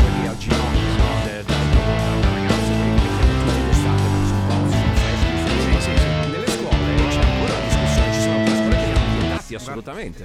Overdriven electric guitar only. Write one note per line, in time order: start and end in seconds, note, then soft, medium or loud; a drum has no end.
0.00 0.24 G2 loud
0.00 0.24 D3 medium
0.00 0.24 G3 medium
0.50 0.74 D3 loud
0.50 0.74 A3 loud
0.50 0.74 D4 loud
0.75 0.99 A2 medium
0.75 0.99 E3 medium
0.75 0.99 A3 medium
1.00 1.23 A2 medium
1.00 1.24 E3 loud
1.00 1.24 A3 loud
1.25 muted overdriven electric guitar stroke medium
1.49 1.73 D3 loud
1.49 1.73 A3 loud
1.49 1.73 D4 loud
1.75 2.23 A2 medium
1.75 2.22 E3 medium
1.75 2.23 A3 medium
2.23 2.47 G3 loud
2.23 2.48 D4 loud
2.23 2.47 G4 medium
2.47 2.97 A2 loud
2.47 2.97 E3 loud
2.47 2.98 A3 loud
2.97 3.22 G2 loud
2.97 3.22 D3 loud
2.97 3.22 G3 loud
3.22 3.72 C3 medium
3.22 3.72 G3 medium
3.22 3.72 C4 medium
3.73 4.72 G2 medium
3.73 4.71 D3 medium
3.73 4.72 G3 medium
4.72 4.95 A2 medium
4.72 4.95 E3 medium
4.72 4.96 A3 loud
4.96 5.21 A2 medium
4.96 5.21 E3 medium
4.96 5.22 A3 loud
5.22 5.46 E3 medium
5.22 5.47 B3 medium
5.22 5.47 E4 medium
5.47 5.71 C3 loud
5.47 5.71 G3 medium
5.47 5.72 C4 loud
5.71 5.96 E3 medium
5.71 5.96 B3 medium
5.71 5.97 E4 medium
5.97 6.21 D#3 medium
5.97 6.21 A#3 medium
5.97 6.22 D#4 medium
6.72 7.22 D3 medium
6.72 7.22 A3 medium
6.72 7.22 D4 medium
7.22 7.47 C3 medium
7.22 7.47 G3 medium
7.22 7.47 C4 medium
7.49 7.68 A2 medium
7.49 7.68 E3 medium
7.71 7.96 D3 medium
7.71 7.96 A3 medium
7.71 7.96 D4 medium
7.97 8.71 A3 medium
7.97 8.72 E4 medium
7.97 8.72 A4 medium
8.72 8.95 A2 medium
8.72 8.96 E3 medium
8.72 8.96 A3 medium
8.97 9.21 A2 medium
8.97 9.21 E3 medium
8.97 9.22 A3 loud
9.22 9.38 E3 medium
9.22 9.38 B3 medium
9.22 9.38 E4 medium